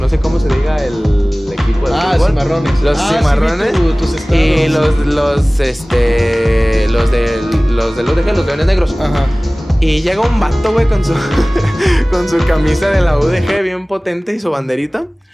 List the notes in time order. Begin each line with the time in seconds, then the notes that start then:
0.12 C#2, closed hi-hat, tambourine, high conga
0.23 F#1 G#3 A#3 C#4 F4, open hi-hat, tambourine, high bongo, low conga
0.38 closed hi-hat, tambourine
0.40 tambourine
0.51 kick, clap, closed hi-hat, tambourine, high conga
0.66 closed hi-hat, tambourine, low conga
0.78 C#2, open hi-hat, tambourine, high bongo
0.92 closed hi-hat, tambourine, high conga
1.05 C#2, kick, closed hi-hat, tambourine
1.19 closed hi-hat, tambourine, high bongo
1.32 open hi-hat, tambourine
1.46 closed hi-hat, tambourine, high conga
1.59 kick, clap, closed hi-hat, tambourine
1.73 G#3 B3 D#4 F4, closed hi-hat, tambourine, high bongo
1.86 C#2 G#3 B3 D#4 F4, open hi-hat, tambourine, high conga
2.01 finger snap, closed hi-hat, tambourine
2.12 C#3, kick, closed hi-hat, tambourine, high bongo
2.13 tambourine
2.27 B2, closed hi-hat, tambourine, high conga
2.39 C#3 G#3 B3 D#4 F4, open hi-hat, tambourine
2.55 closed hi-hat, tambourine
2.66 kick, clap, closed hi-hat, tambourine, high bongo, high conga
2.82 closed hi-hat, tambourine
2.94 G#2, open hi-hat, tambourine
3.08 closed hi-hat, tambourine, high bongo, high conga, low conga
3.20 C#2, kick, closed hi-hat, tambourine
3.36 closed hi-hat, tambourine
3.48 open hi-hat, tambourine
3.63 closed hi-hat, tambourine, high bongo, high conga
3.75 kick, clap, closed hi-hat, tambourine
3.90 G#3 B3 D#4 F4, closed hi-hat, tambourine
4.02 C#2 G#3 B3 D#4 F4, clap, open hi-hat, tambourine, high bongo
4.17 finger snap, tambourine, low conga
4.29 C#3, kick, closed hi-hat, tambourine
4.45 B2, closed hi-hat, tambourine, high conga
4.55 C#3 G#3 B3 D#4 F4, open hi-hat, tambourine, high bongo, low conga
4.71 closed hi-hat, tambourine
4.72 tambourine
4.83 kick, clap, closed hi-hat, tambourine, high conga
4.84 tambourine
4.98 C#2, closed hi-hat, tambourine, high bongo, low conga
5.11 open hi-hat, tambourine
5.25 closed hi-hat, tambourine, high conga
5.37 F#2, kick, closed hi-hat, tambourine
5.51 closed hi-hat, tambourine
5.64 open hi-hat, tambourine, high bongo
5.79 closed hi-hat, tambourine, high conga
5.91 kick, clap, closed hi-hat, tambourine
6.06 G#3 A#3 C#4 F4, closed hi-hat, tambourine, high bongo
6.18 F#2 G#3 A#3 C#4 F4 A#4, open hi-hat, tambourine, high conga
6.33 finger snap, closed hi-hat, tambourine
6.45 F#1 C#5, kick, closed hi-hat, tambourine
6.60 C#2, closed hi-hat, tambourine, high bongo, high conga
6.71 F#1 G#3 A#3 C#4 F4, open hi-hat, tambourine
6.87 closed hi-hat, tambourine
6.99 D#5, kick, clap, closed hi-hat, tambourine, high bongo, high conga
7.15 closed hi-hat, tambourine
7.26 C#2, open hi-hat, tambourine
7.41 closed hi-hat, tambourine, high conga, low conga
7.53 F#2 C#5, kick, closed hi-hat, tambourine, high bongo
7.68 closed hi-hat, tambourine
7.80 A#4, open hi-hat, tambourine
7.95 closed hi-hat, tambourine, high bongo, high conga
8.07 kick, clap, closed hi-hat, tambourine
8.22 G#3 A#3 C#4 F4, closed hi-hat, tambourine
8.34 F#2 G#3 A#3 C#4 F4, clap, open hi-hat, tambourine
8.50 finger snap, closed hi-hat, tambourine, high bongo, low conga
8.61 F#1, kick, closed hi-hat, tambourine
8.77 C#2, closed hi-hat, tambourine, high conga
8.88 F#1 G#3 A#3 C#4 F4, open hi-hat, tambourine, high bongo, low conga
9.03 closed hi-hat, tambourine
9.16 kick, clap, closed hi-hat, tambourine, high conga
9.31 closed hi-hat, tambourine, low conga
9.42 C#2, open hi-hat, tambourine, high bongo
9.58 closed hi-hat, tambourine, high conga
9.70 C#2, kick, closed hi-hat, tambourine
9.85 closed hi-hat, tambourine, high bongo
9.97 open hi-hat, tambourine
10.12 closed hi-hat, tambourine, high conga
10.23 kick, clap, closed hi-hat, tambourine
10.38 G#3 B3 D#4 F4, closed hi-hat, tambourine, high bongo
10.51 C#2 G#3 B3 D#4 F4 G#4, open hi-hat, tambourine, high conga
10.66 finger snap, closed hi-hat, tambourine
10.77 C#3 G#4, kick, closed hi-hat, tambourine, high bongo
10.93 B2, closed hi-hat, tambourine, high conga
11.04 C#3 G#3 B3 D#4 F4, open hi-hat, tambourine
11.20 closed hi-hat, tambourine
11.32 C#5, kick, clap, closed hi-hat, tambourine, high bongo, high conga
11.47 closed hi-hat, tambourine
11.59 G#2, open hi-hat, tambourine
11.74 closed hi-hat, tambourine, high bongo, high conga, low conga
11.86 C#2 B4, kick, closed hi-hat, tambourine
12.01 closed hi-hat, tambourine
12.13 open hi-hat, tambourine
12.28 closed hi-hat, tambourine, high bongo, high conga
12.40 kick, clap, closed hi-hat, tambourine
12.55 G#3 B3 D#4 F4, closed hi-hat, tambourine
12.66 C#2 G#3 B3 D#4 F4, clap, open hi-hat, tambourine, high bongo
12.82 finger snap, closed hi-hat, tambourine, low conga
12.94 C#3, kick, closed hi-hat, tambourine
13.09 B2, closed hi-hat, tambourine, high conga
13.20 G#3 B3 D#4 F4, open hi-hat, tambourine, high bongo, low conga
13.36 F2, closed hi-hat, tambourine
13.48 clap, closed hi-hat, tambourine, high conga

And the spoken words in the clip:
no sé cómo se diga el equipo de Ah, fútbol. cimarrones. Los ah, sí cimarrones tu- tus estados. Y los, los, este, los del, los del UDG, los Leones Negros. Ajá. Y llega un vato, güey, con su, con su camisa de la UDG bien potente y su banderita.